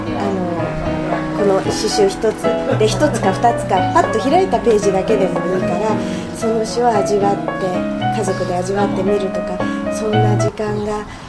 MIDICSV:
0, 0, Header, 1, 3, 480
1, 0, Start_track
1, 0, Tempo, 530035
1, 1487, Time_signature, 4, 2, 24, 8
1, 9494, End_track
2, 0, Start_track
2, 0, Title_t, "Grand piano"
2, 0, Program_c, 0, 0
2, 0, Note_on_c, 0, 73, 67
2, 537, Note_on_c, 0, 75, 70
2, 554, Note_off_c, 0, 73, 0
2, 762, Note_off_c, 0, 75, 0
2, 775, Note_on_c, 0, 75, 67
2, 1018, Note_off_c, 0, 75, 0
2, 1019, Note_on_c, 0, 73, 68
2, 1256, Note_on_c, 0, 74, 77
2, 1260, Note_off_c, 0, 73, 0
2, 1728, Note_on_c, 0, 78, 72
2, 1746, Note_off_c, 0, 74, 0
2, 2207, Note_on_c, 0, 76, 93
2, 2222, Note_off_c, 0, 78, 0
2, 2923, Note_on_c, 0, 73, 69
2, 2949, Note_off_c, 0, 76, 0
2, 3167, Note_on_c, 0, 74, 72
2, 3172, Note_off_c, 0, 73, 0
2, 3390, Note_off_c, 0, 74, 0
2, 3413, Note_on_c, 0, 78, 83
2, 3657, Note_off_c, 0, 78, 0
2, 3657, Note_on_c, 0, 73, 84
2, 4370, Note_on_c, 0, 75, 85
2, 4393, Note_off_c, 0, 73, 0
2, 4601, Note_off_c, 0, 75, 0
2, 4615, Note_on_c, 0, 75, 78
2, 4851, Note_on_c, 0, 73, 72
2, 4858, Note_off_c, 0, 75, 0
2, 5090, Note_on_c, 0, 75, 81
2, 5096, Note_off_c, 0, 73, 0
2, 5814, Note_on_c, 0, 76, 80
2, 5830, Note_off_c, 0, 75, 0
2, 6279, Note_off_c, 0, 76, 0
2, 6292, Note_on_c, 0, 76, 78
2, 6774, Note_on_c, 0, 73, 75
2, 6784, Note_off_c, 0, 76, 0
2, 7013, Note_on_c, 0, 75, 80
2, 7018, Note_off_c, 0, 73, 0
2, 7257, Note_off_c, 0, 75, 0
2, 7258, Note_on_c, 0, 78, 84
2, 7476, Note_off_c, 0, 78, 0
2, 7495, Note_on_c, 0, 73, 69
2, 8221, Note_on_c, 0, 75, 85
2, 8233, Note_off_c, 0, 73, 0
2, 8444, Note_off_c, 0, 75, 0
2, 8458, Note_on_c, 0, 75, 78
2, 8695, Note_on_c, 0, 73, 75
2, 8700, Note_off_c, 0, 75, 0
2, 8915, Note_off_c, 0, 73, 0
2, 8932, Note_on_c, 0, 75, 85
2, 9173, Note_on_c, 0, 78, 95
2, 9177, Note_off_c, 0, 75, 0
2, 9394, Note_off_c, 0, 78, 0
2, 9411, Note_on_c, 0, 76, 95
2, 9494, Note_off_c, 0, 76, 0
2, 9494, End_track
3, 0, Start_track
3, 0, Title_t, "Nylon-string guitar"
3, 0, Program_c, 1, 24
3, 0, Note_on_c, 1, 44, 57
3, 58, Note_on_c, 1, 54, 53
3, 61, Note_on_c, 1, 59, 49
3, 64, Note_on_c, 1, 63, 57
3, 507, Note_off_c, 1, 44, 0
3, 534, Note_on_c, 1, 51, 61
3, 734, Note_off_c, 1, 54, 0
3, 735, Note_off_c, 1, 59, 0
3, 737, Note_off_c, 1, 63, 0
3, 772, Note_on_c, 1, 54, 58
3, 776, Note_on_c, 1, 59, 57
3, 778, Note_on_c, 1, 63, 65
3, 1451, Note_off_c, 1, 54, 0
3, 1453, Note_off_c, 1, 59, 0
3, 1454, Note_off_c, 1, 63, 0
3, 1466, Note_off_c, 1, 51, 0
3, 1490, Note_on_c, 1, 52, 64
3, 1491, Note_on_c, 1, 59, 51
3, 1493, Note_on_c, 1, 62, 49
3, 1497, Note_on_c, 1, 68, 58
3, 2169, Note_off_c, 1, 59, 0
3, 2172, Note_off_c, 1, 62, 0
3, 2174, Note_off_c, 1, 68, 0
3, 2206, Note_on_c, 1, 59, 58
3, 2213, Note_on_c, 1, 62, 63
3, 2217, Note_on_c, 1, 68, 59
3, 2425, Note_off_c, 1, 52, 0
3, 2447, Note_on_c, 1, 47, 60
3, 2888, Note_off_c, 1, 59, 0
3, 2891, Note_off_c, 1, 62, 0
3, 2893, Note_off_c, 1, 68, 0
3, 2927, Note_on_c, 1, 59, 52
3, 2932, Note_on_c, 1, 62, 59
3, 2935, Note_on_c, 1, 68, 59
3, 3250, Note_off_c, 1, 59, 0
3, 3251, Note_off_c, 1, 62, 0
3, 3253, Note_off_c, 1, 68, 0
3, 3383, Note_off_c, 1, 47, 0
3, 3403, Note_on_c, 1, 45, 61
3, 3408, Note_on_c, 1, 54, 49
3, 3411, Note_on_c, 1, 61, 52
3, 3413, Note_on_c, 1, 59, 49
3, 3716, Note_off_c, 1, 54, 0
3, 3716, Note_off_c, 1, 59, 0
3, 3718, Note_off_c, 1, 61, 0
3, 3886, Note_on_c, 1, 54, 49
3, 3891, Note_on_c, 1, 59, 48
3, 3895, Note_on_c, 1, 61, 52
3, 4342, Note_off_c, 1, 45, 0
3, 4364, Note_off_c, 1, 54, 0
3, 4366, Note_off_c, 1, 59, 0
3, 4366, Note_on_c, 1, 52, 66
3, 4367, Note_off_c, 1, 61, 0
3, 4603, Note_on_c, 1, 54, 56
3, 4608, Note_on_c, 1, 59, 55
3, 4613, Note_on_c, 1, 61, 57
3, 5287, Note_off_c, 1, 54, 0
3, 5288, Note_off_c, 1, 59, 0
3, 5291, Note_off_c, 1, 61, 0
3, 5302, Note_off_c, 1, 52, 0
3, 5331, Note_on_c, 1, 42, 55
3, 5331, Note_on_c, 1, 52, 49
3, 5334, Note_on_c, 1, 58, 47
3, 5339, Note_on_c, 1, 63, 54
3, 5770, Note_off_c, 1, 52, 0
3, 5772, Note_off_c, 1, 58, 0
3, 5775, Note_off_c, 1, 63, 0
3, 5805, Note_on_c, 1, 52, 49
3, 5810, Note_on_c, 1, 58, 51
3, 6266, Note_off_c, 1, 42, 0
3, 6286, Note_on_c, 1, 49, 57
3, 6488, Note_off_c, 1, 52, 0
3, 6490, Note_off_c, 1, 58, 0
3, 6524, Note_on_c, 1, 52, 50
3, 6528, Note_on_c, 1, 58, 54
3, 6531, Note_on_c, 1, 63, 60
3, 6967, Note_off_c, 1, 52, 0
3, 6969, Note_off_c, 1, 58, 0
3, 6971, Note_off_c, 1, 63, 0
3, 7004, Note_on_c, 1, 56, 52
3, 7008, Note_on_c, 1, 61, 53
3, 7013, Note_on_c, 1, 63, 56
3, 7223, Note_off_c, 1, 49, 0
3, 7244, Note_on_c, 1, 47, 62
3, 7687, Note_off_c, 1, 56, 0
3, 7689, Note_off_c, 1, 61, 0
3, 7692, Note_off_c, 1, 63, 0
3, 7969, Note_on_c, 1, 56, 54
3, 7974, Note_on_c, 1, 61, 51
3, 7977, Note_on_c, 1, 63, 57
3, 8182, Note_off_c, 1, 47, 0
3, 8208, Note_on_c, 1, 54, 62
3, 8650, Note_off_c, 1, 56, 0
3, 8652, Note_off_c, 1, 61, 0
3, 8654, Note_off_c, 1, 63, 0
3, 8689, Note_on_c, 1, 56, 50
3, 8692, Note_on_c, 1, 61, 54
3, 8697, Note_on_c, 1, 63, 63
3, 9130, Note_off_c, 1, 56, 0
3, 9131, Note_off_c, 1, 61, 0
3, 9134, Note_off_c, 1, 63, 0
3, 9144, Note_off_c, 1, 54, 0
3, 9168, Note_on_c, 1, 56, 49
3, 9169, Note_on_c, 1, 46, 56
3, 9175, Note_on_c, 1, 61, 45
3, 9178, Note_on_c, 1, 64, 57
3, 9494, Note_off_c, 1, 46, 0
3, 9494, Note_off_c, 1, 56, 0
3, 9494, Note_off_c, 1, 61, 0
3, 9494, Note_off_c, 1, 64, 0
3, 9494, End_track
0, 0, End_of_file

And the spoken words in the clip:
あの この詩集1つ で1つか2つかパッと開いたページだけでもいいから その詩を味わって家族で味わってみるとかそんな時間が。